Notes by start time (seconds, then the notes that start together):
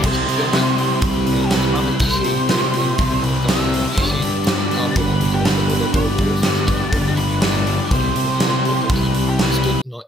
0.03 C2 C3 G3 C4 E4 G4 C5 E5 G5, kick, crash
0.27 C3 G3 C4, open hi-hat
0.52 C3 G3 C4, snare, open hi-hat
0.77 G3 C4, open hi-hat
1.01 C2 C3 G3 C4 B4, kick, open hi-hat
1.26 G3 C4, open hi-hat
1.42 G4
1.51 C3 G3 C4 B4, snare, open hi-hat
1.75 G3 C4, open hi-hat
2.00 C2 C3 G3 C4 B4, kick, open hi-hat
2.12 C5
2.24 C3 G3 C4, open hi-hat
2.49 C3 G3 C4, snare, open hi-hat
2.74 G3 C4, open hi-hat
2.98 C2 C3 G3 C4, kick, open hi-hat
3.23 G3 C4 B4, open hi-hat
3.47 C3 G3 C4 E5, snare, open hi-hat
3.73 G3 C4, open hi-hat
3.97 G1 G2 D3 G3 B3 G4 D5 F#5 B5, kick, open hi-hat
4.21 G2 D3 G3, open hi-hat
4.46 G2 D3 G3, snare, open hi-hat
4.71 D3 G3, open hi-hat
4.95 G1 G2 D3 G3 B4, kick, open hi-hat
5.20 D3 G3, open hi-hat
5.34 G4
5.45 G2 D3 G3 B4, snare, open hi-hat
5.70 D3 G3, open hi-hat
5.93 G1 G2 D3 G3 D5, kick, open hi-hat
6.18 G2 D3 G3, kick, open hi-hat
6.43 G2 D3 G3, snare, open hi-hat
6.68 D3 G3, kick, open hi-hat
6.92 G1 G2 D3 G3, kick, open hi-hat
7.17 D3 G3 B4, open hi-hat
7.41 G2 D3 G3 D5, snare, open hi-hat
7.66 D3 G3, open hi-hat
7.90 C2 C3 G3 C4 E4 G4 C5 E5 G5, kick, open hi-hat
8.15 C3 G3 C4, open hi-hat
8.40 C3 G3 C4, snare, open hi-hat
8.64 G3 C4, open hi-hat
8.90 C2 C3 G3 C4 B4, kick, open hi-hat
9.14 G3 C4, open hi-hat
9.28 G4
9.38 C3 G3 C4 B4, snare, open hi-hat
9.63 G3 C4, open hi-hat